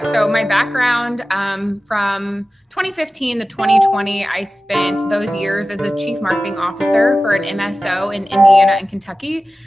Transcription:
X:1
M:4/4
L:1/8
Q:1/4=56
K:Dm
V:1 name="Lute"
D6 G2 | F3 E D3 C |]
V:2 name="Lute" clef=bass
[D,F,A,]8 | D, E, D, F, G, E, F, G, |]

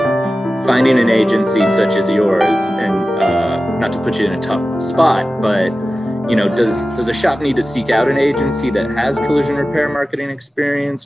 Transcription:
X:1
M:4/4
L:1/16
Q:1/4=73
K:F
V:1 name="Grand piano"
d4 c4 e4 g4 | f12 z2 D2 | [K:Dm] F6 A2 B4 A4 |]
V:2 name="Grand piano"
C, G, E G E G, G B G, B E G E G, G B | F,, C, A, C A, C, C F C, c A, C A, C, C F | [K:Dm] D,,2 A,,2 D,2 F,2 D,,2 B,,2 D,2 F,2 |]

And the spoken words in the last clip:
finding an agency such as yours, and uh, not to put you in a tough spot, but you know, does does a shop need to seek out an agency that has collision repair marketing experience?